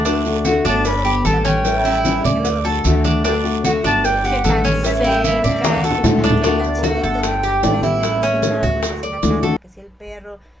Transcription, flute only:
X:1
M:4/4
L:1/8
Q:1/4=150
K:D
V:1 name="Flute"
z2 f a b2 a g- | g3 z4 z | z2 f a g f2 z | e g e2 f3 z |
z d f2 g2 z2 | z8 |]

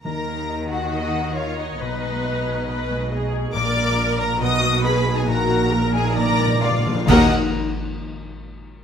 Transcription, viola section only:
X:1
M:4/4
L:1/8
Q:1/4=136
K:Ebm
V:1 name="Viola section"
z4 e2 d2 | c4 c2 A2 | B4 ^F2 A2 | G2 B2 =d2 d z |
[B,B] z6 z |]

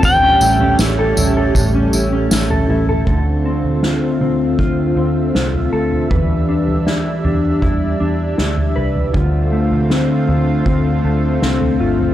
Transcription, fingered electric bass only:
X:1
M:4/4
L:1/16
Q:1/4=79
K:Ddor
V:1 name="Fingered electric bass" clef=bass
A,,,2 A,,,2 A,,,2 A,,,2 A,,,2 A,,,2 A,,,2 A,,,2 | D,,4- D,, z D,,2 D,,2 D,,2 C,,2 D,,2 | E,,4- E,, z E,,2 E,,2 E,,2 D,,2 C,,2 | D,,4- D,, z D,,2 D,,2 D,,2 C,,2 G,,,2 |]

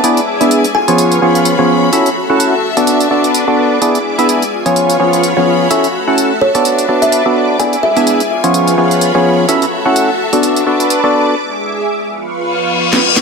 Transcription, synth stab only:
X:1
M:4/4
L:1/16
Q:"Swing 16ths" 1/4=127
K:F#m
V:1 name="Synth stab"
[B,DEGd] z2 [B,DEGe]2 z2 [^E,B,C^EGc]3 [E,B,CEGc]3 [E,B,CEGc]3 | [CEFAe] z2 [CEFAf]2 z2 [B,DFAd]3 [B,DFAd]3 [B,DFAd]3 | [B,DEGd] z2 [B,DEGe]2 z2 [^E,B,C^EGc]3 [E,B,CEGc]3 [E,B,CEGc]3 | [CEFAe] z2 [CEFAf]2 z2 [B,DFAd]3 [B,DFAd]3 [B,DFAd]3 |
[B,DEGd] z2 [B,DEGe]2 z2 [^E,B,C^EGc]3 [E,B,CEGc]3 [E,B,CEGc]3 | [CEFAe] z2 [CEFAf]2 z2 [B,DFAd]3 [B,DFAd]3 [B,DFAd]3 | z16 |]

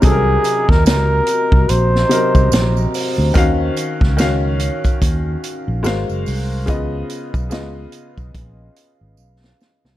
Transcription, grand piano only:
X:1
M:4/4
L:1/8
Q:"Swing 16ths" 1/4=72
K:Ebm
V:1 name="Grand piano"
[=C,G,E=AB]3 z2 [C,G,EB]2 z | [E,DGf]2 [E,DGf]3 z [A,GB=cf]2 | [D,CFe]2 [D,CFe]3 z3 |]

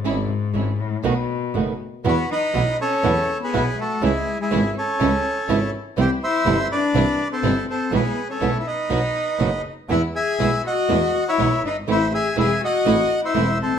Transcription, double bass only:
X:1
M:4/4
L:1/8
Q:1/4=122
K:Bmix
V:1 name="Double bass" clef=bass
G,,, z G,,, z B,,, z F,,, z | [K:E] E,, z B,,, z E,, z B,,, z | C,, z G,,, z C,, z G,,, z | =C,, z =G,,, z C,, z G,,, z |
B,,, z B,,, z B,,, z F,,, z | E,, z B,,, z E,, z B,,, =G,,, | A,,, z E,,, z A,,, z E,,, A,,, |]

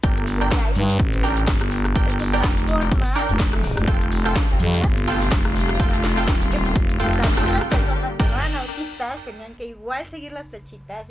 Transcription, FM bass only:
X:1
M:4/4
L:1/16
Q:"Swing 16ths" 1/4=125
K:Gm
V:1 name="FM bass" clef=bass
G,,,4 z2 G,,2 A,,,4 G,,,4 | G,,,4 F,,,4 G,,, z2 F,,,4 F,,, | F,,,4 z2 F,,2 G,,,4 F,,,4 | F,,,4 E,,,4 F,,,2 F,,,3 F,,,2 z |
G,,, z3 G,,,2 z8 z2 |]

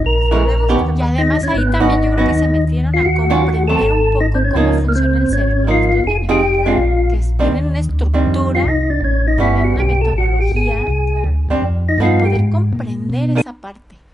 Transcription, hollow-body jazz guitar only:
X:1
M:4/4
L:1/8
Q:"Swing" 1/4=161
K:Ablyd
V:1 name="Hollow-body jazz guitar"
z [_F,A,_D] z [E,_CDG] z4 | z [_G,_C_D] z [G,CD] z4 | z [E,_G,_DF] z [G,=A,C] z4 | [F,B,E] z4 z [F,B,E] z |
z [F,CEA] z [A,CD] z3 [E,G,CD] | z3 [E,G,CD]3 z2 | z2 [G,=B,^C]3 z3 | z4 z [G,CD] z2 |
[F,=B,^D] z6 [^D,^A,=D] |]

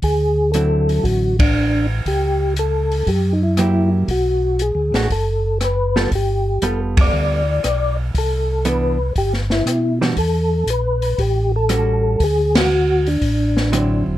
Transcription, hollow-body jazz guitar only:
X:1
M:4/4
L:1/8
Q:"Swing" 1/4=118
K:Dmix
V:1 name="Hollow-body jazz guitar"
z2 [D,F,CE]3 z3 | z6 [F,^A,EG]2 | z3 [A,DF] z3 [G,B,=FA] | z2 [G,B,=FA]3 z3 |
z2 [E,B,D] z4 [E,G,DF] | z6 [G,^CF]2 | z6 [D,F,CE]2 |]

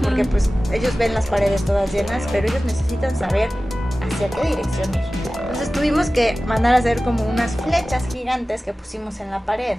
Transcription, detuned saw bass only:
X:1
M:4/4
L:1/16
Q:1/4=147
K:Em
V:1 name="Detuned saw bass" clef=bass
z E,,,4 A,,, A,,, A,,,3 z3 A,,,3- | A,,,3 z4 D,,8 z | z F,,,4 B,,, B,,, B,,,3 z3 B,,,3- | B,,,3 z4 E,,,4 E,,,4 E,,, |
z F,,,4 B,,, B,,, B,,,3 z3 B,,,3 |]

